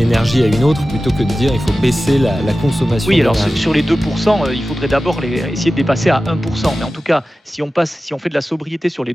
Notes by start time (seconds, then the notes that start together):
0.04 A2 E3
0.13 G1 G2 D3 G3 D5, kick, crash
0.23 G2 D3
0.32 G2 D3 F5
0.41 G2 D3
0.52 G1 G2 D3, snare, crash
0.69 C#2 G2 D3 G5
0.79 G2 D3
0.89 G1 G2 D3, crash
1.00 G2 D3
1.08 G1 G2 D3, kick
1.18 G2 D3
1.28 G1 G2 D3, snare, crash
1.47 G1 G2 D3 A#5, kick
1.56 G2 D3
1.66 A1 A2 E3 A3 A5, kick, crash
1.75 A2 E3
1.86 A2 E3
1.97 A2 E3
2.07 A1 A2 E3, snare, crash
2.27 D2 A2 E3
2.38 A2 E3
2.47 A1 A2 E3, snare
2.58 A2 E3
2.69 A1 A2 E3, high tom
2.80 A2 E3
2.90 A1 A2 E3, mid tom
3.11 A1 A2 E3, floor tom
3.24 A2 E3
3.33 A1 A2 E3, kick, crash
3.37 A3
3.57 kick, crash
3.79 crash
4.02 kick, crash
4.24 crash
4.45 kick, crash
4.68 crash
4.90 kick, crash
5.13 crash
5.36 snare
5.57 high tom
5.80 high tom
6.03 mid tom
6.26 mid tom
6.47 floor tom
6.63 A1 A2 E3, kick, snare, crash
6.67 A3